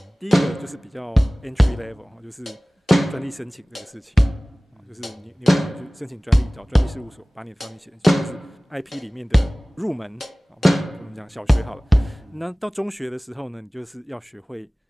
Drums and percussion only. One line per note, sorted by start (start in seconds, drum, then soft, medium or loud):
0.31 snare loud
0.31 closed hi-hat medium
1.16 kick medium
1.16 closed hi-hat medium
1.60 kick medium
1.60 closed hi-hat medium
2.46 closed hi-hat soft
2.89 snare loud
2.89 closed hi-hat medium
3.75 closed hi-hat medium
4.17 kick loud
4.17 closed hi-hat medium
5.03 closed hi-hat medium
5.46 snare medium
5.46 closed hi-hat medium
6.32 kick medium
6.32 closed hi-hat medium
6.75 kick medium
6.75 closed hi-hat medium
7.60 closed hi-hat medium
8.05 snare loud
8.05 closed hi-hat medium
8.91 closed hi-hat medium
9.34 kick medium
9.34 closed hi-hat medium
10.21 closed hi-hat medium
10.63 snare medium
10.63 closed hi-hat medium
11.49 kick medium
11.49 closed hi-hat medium
11.92 kick medium
11.92 closed hi-hat medium